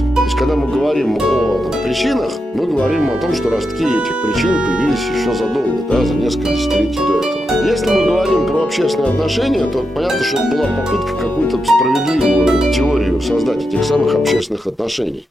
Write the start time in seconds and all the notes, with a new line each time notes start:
Already playing: B1 B2 F#3 C#4 D4 F#4
0.15 F#3 C#4 D4 F#4 B4
0.41 C#4 D4 F#4
0.67 F#3 C#4 D4 F#4
0.93 C#4 D4 F#4
1.19 F#1 F#2 C#3 F#3 A3 C#4 F#4 C#5
1.72 F#3 A3 C#4 F#4 E5
1.97 F#3 A3 C#4 F#4
2.24 F#3 A3 C#4 F#4
2.77 G1 G3 B3 E4 G4
3.28 G3 B3 E4 G4 A4
3.80 G3 B3 E4 G4 B4
4.33 F#1 F#2 C#3 F#3 A#3 C#4 F#4 A#4
4.86 F#3 A#3 C#4 F#4
5.12 F#3 A#3 C#4 F#4
5.38 F#3 A#3 C#4 F#4
5.64 F#3 A#3 C#4 F#4
5.90 B1 B2 F#3 C#4 D4 F#4
6.43 F#3 C#4 D4 F#4 D5
6.71 D5
6.95 F#3 C#4 D4 F#4 C#5
7.22 D5
7.49 F#1 F#2 C#3 F#3 A3 C#4 F#4 F#5
7.87 D5
8.01 F#3 A3 C#4 F#4
8.25 A3 C#4 F#4 C#5
8.30 F#3
8.53 F#3 A3 C#4 F#4
8.80 F#3 A3 C#4 F#4
9.05 G1 G3 B3 E4 G4
9.56 G3 B3 E4 G4
10.09 G3 B3 E4 G4 G5
10.36 B3 E4 G4 F#5
10.63 F#1 F#2 C#3 F#3 A#3 C#4 F#4
10.86 C#5
11.15 F#3 A#3 C#4 F#4
11.40 F#3 A#3 C#4 F#4
11.66 F#3 A#3 C#4 F#4 A#5
11.95 F#5
12.07 E5
12.19 B1 B2 F#3 B3 D4 F#4 D5
12.47 E5
12.61 D5
12.71 F#3 B3 D4 F#4
13.22 F#3 B3 D4 F#4
13.74 A1 A2 D3 F#3 A3 D4 F#4
14.27 F#3 A3 D4 F#4 B5